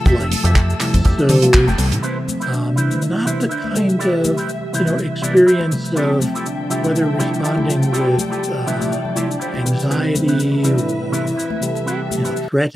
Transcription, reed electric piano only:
0.00 0.77 C3 medium
0.00 0.77 F3 medium
0.00 0.78 G3 medium
0.00 0.78 A3 medium
0.00 0.78 F4 medium
0.80 1.27 C3 medium
0.80 1.27 F3 medium
0.80 1.27 G3 medium
0.80 1.27 A3 medium
0.80 1.27 E4 medium
1.42 1.76 C3 loud
1.42 1.76 F3 medium
1.42 1.76 G3 medium
1.42 1.76 A3 medium
1.42 1.76 F4 loud
1.78 2.27 C3 medium
1.78 2.28 E3 medium
1.78 2.28 G3 medium
1.78 2.28 B3 medium
1.78 2.28 A4 medium
2.77 3.23 C3 medium
2.77 3.23 E3 medium
2.77 3.24 G3 medium
2.77 3.24 E4 medium
3.26 3.45 C3 medium
3.26 3.46 E3 medium
3.26 3.46 G3 medium
3.26 3.46 B3 medium
3.26 3.46 E4 medium
3.75 4.71 C3 medium
3.75 4.71 E3 medium
3.75 4.71 G3 medium
3.75 4.72 G4 medium
4.73 5.20 C3 medium
4.73 5.20 E3 medium
4.73 5.20 G3 medium
4.73 5.20 E4 medium
5.22 5.42 C3 medium
5.22 5.42 E3 medium
5.22 5.42 G3 medium
5.22 5.43 B3 medium
5.22 5.43 E4 medium
5.71 6.67 C3 medium
5.71 6.67 F3 medium
5.71 6.68 G3 medium
5.71 6.68 A3 medium
6.70 7.17 C3 medium
6.70 7.17 F3 medium
6.70 7.17 G3 medium
6.70 7.17 A3 medium
6.70 7.17 E5 medium
7.19 7.39 C3 medium
7.19 7.39 F3 medium
7.19 7.39 G3 medium
7.19 7.39 A3 medium
7.19 7.39 E4 medium
7.68 8.64 C3 medium
7.68 8.64 F3 medium
7.68 8.64 G3 medium
7.68 8.65 A3 medium
8.67 9.13 C3 medium
8.67 9.13 F3 medium
8.67 9.14 G3 medium
8.67 9.14 A3 medium
8.67 9.14 E5 medium
9.16 9.36 C3 medium
9.16 9.36 F3 medium
9.16 9.36 G3 medium
9.16 9.36 A3 medium
9.16 9.36 E4 medium
9.64 10.60 C3 medium
9.64 10.61 E3 medium
9.64 10.61 G3 medium
9.64 10.61 G4 medium
9.64 10.61 B4 medium
10.63 11.10 C3 medium
10.63 11.10 E3 medium
10.63 11.10 G3 medium
10.63 11.11 E4 medium
10.63 11.10 B4 medium
11.12 11.32 C3 medium
11.12 11.32 E3 medium
11.12 11.32 G3 medium
11.12 11.33 B3 medium
11.12 11.33 E4 medium
11.61 12.48 C3 medium
11.61 12.48 E3 medium
11.61 12.48 G3 medium
11.61 12.48 G4 medium
11.61 12.48 B4 medium

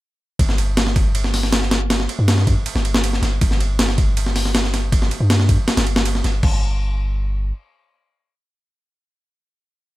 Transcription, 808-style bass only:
0.39 2.08 G1 loud
2.19 2.55 G2 medium
2.75 3.21 G1 medium
3.22 3.39 G1 medium
3.41 5.10 G1 loud
5.20 5.57 G2 medium
5.77 6.23 G1 medium
6.24 6.41 G1 medium
6.43 7.52 G1 loud

